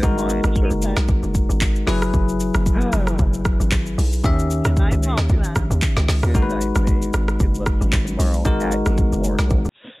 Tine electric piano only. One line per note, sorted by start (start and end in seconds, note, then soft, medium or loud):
0.03 1.83 G#3 medium
0.03 1.84 D#4 medium
0.03 1.84 F#4 medium
0.03 1.84 A#4 medium
1.87 3.94 F#3 medium
1.87 3.94 E4 medium
1.87 3.94 G#4 medium
1.87 3.95 B4 medium
4.24 6.31 D#3 medium
4.24 6.31 C#4 medium
4.24 6.31 G4 medium
4.24 6.32 E5 medium
6.34 8.41 G#3 medium
6.34 8.41 D#4 medium
6.34 8.42 F#4 medium
6.34 6.42 A#4 medium
6.42 8.45 B4 medium
8.45 9.69 G#3 medium
8.45 9.69 D#4 medium
8.45 9.69 F#4 medium
8.45 9.69 A#4 medium